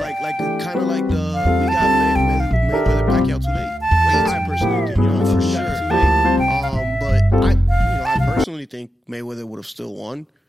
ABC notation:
X:1
M:3/4
L:1/8
Q:"Swing" 1/4=170
K:Clyd
V:1 name="Flute"
g4 z2 | [K:F] z f2 a3 | g f e3 z | z f2 a3 |
g g3 z2 | z f2 a3 | g f e3 z | z f2 a f z |]
V:2 name="Grand piano"
z2 [E,A,DG] z [G,CFB]2 | [K:F] z2 [G,CFA] z [G,CFA]2- | [G,CFA] z2 [DGAB]2 [G,CFG] | z4 z [A,DGB] |
z2 [F,B,EG] z [_G,=B,E_A] [=G,CF=A]- | [G,CFA] z2 [F,B,EG]2 [G,CFc] | z4 z [G,CFA] | z4 z [C_E_GA] |]
V:3 name="Upright bass" clef=bass
z6 | [K:F] F,,2 E,,2 D,,2 | C,,2 B,,, z A,,,2 | C,,2 D,,2 E,,2 |
F,,2 A,,2 G,,2 | F,,2 E,,2 D,,2 | C,,2 A,,,2 G,,,2 | F,,,2 A,,, z (3C,, A,,, F,,, |]